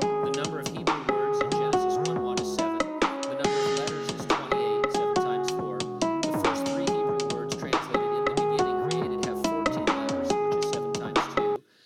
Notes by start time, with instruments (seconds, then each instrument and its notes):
0.02 808-style bass G#1, nylon-string guitar G#4, closed hi-hat
0.23 808-style bass G#1
0.34 closed hi-hat
0.44 808-style bass G#1, closed hi-hat
0.66 808-style bass G#1, closed hi-hat
0.77 808-style bass G#1
0.87 snare, clap, closed hi-hat
1.09 nylon-string guitar G#4, cross-stick
1.41 808-style bass D#3, cross-stick
1.52 nylon-string guitar G#4, closed hi-hat
1.73 808-style bass C#2, nylon-string guitar F#4, closed hi-hat
1.94 808-style bass E3
2.05 closed hi-hat
2.16 808-style bass C#2
2.37 808-style bass C#2, closed hi-hat
2.58 nylon-string guitar E4, closed hi-hat
2.80 nylon-string guitar D#4, cross-stick, closed hi-hat
3.02 nylon-string guitar C#4, snare, clap, closed hi-hat
3.23 closed hi-hat
3.44 808-style bass G#1, nylon-string guitar G#4, closed hi-hat, crash
3.66 808-style bass G#1
3.77 closed hi-hat
3.87 808-style bass F#1, closed hi-hat
4.09 808-style bass G#1, closed hi-hat
4.19 808-style bass F#1
4.30 snare, clap, closed hi-hat
4.51 nylon-string guitar G#4, cross-stick
4.84 cross-stick
4.94 808-style bass A1, nylon-string guitar G#4, closed hi-hat
5.05 808-style bass F#1
5.16 808-style bass F#1, nylon-string guitar F#4, closed hi-hat
5.48 808-style bass A1, closed hi-hat
5.59 808-style bass F#1
5.80 808-style bass E1, closed hi-hat
6.02 nylon-string guitar E4, closed hi-hat
6.12 808-style bass G#1
6.23 nylon-string guitar D#4, closed hi-hat
6.34 808-style bass F#2
6.44 nylon-string guitar C#4, snare, clap, closed hi-hat
6.55 808-style bass G#1
6.66 808-style bass F#1, open hi-hat
6.87 808-style bass G#1, nylon-string guitar G#4, closed hi-hat
7.09 808-style bass G#1
7.20 closed hi-hat
7.30 808-style bass G#1, closed hi-hat
7.52 808-style bass G#1, closed hi-hat
7.62 808-style bass G#1
7.73 snare, clap, closed hi-hat
7.94 nylon-string guitar G#4, cross-stick
8.27 808-style bass D#3, cross-stick
8.37 nylon-string guitar G#4, closed hi-hat
8.59 808-style bass C#2, nylon-string guitar F#4, closed hi-hat
8.80 808-style bass E3
8.91 closed hi-hat
9.02 808-style bass C#2
9.23 808-style bass C#2, closed hi-hat
9.44 nylon-string guitar E4, closed hi-hat
9.66 808-style bass C#3, nylon-string guitar D#4, cross-stick, closed hi-hat
9.77 808-style bass C#2
9.87 nylon-string guitar C#4, snare, clap, closed hi-hat
10.09 808-style bass E2, closed hi-hat
10.30 808-style bass G#1, nylon-string guitar G#4, closed hi-hat
10.52 808-style bass G#1
10.63 closed hi-hat
10.73 808-style bass F#1, closed hi-hat
10.94 808-style bass G#1, closed hi-hat
11.05 808-style bass F#1
11.16 snare, clap, closed hi-hat
11.37 nylon-string guitar G#4, cross-stick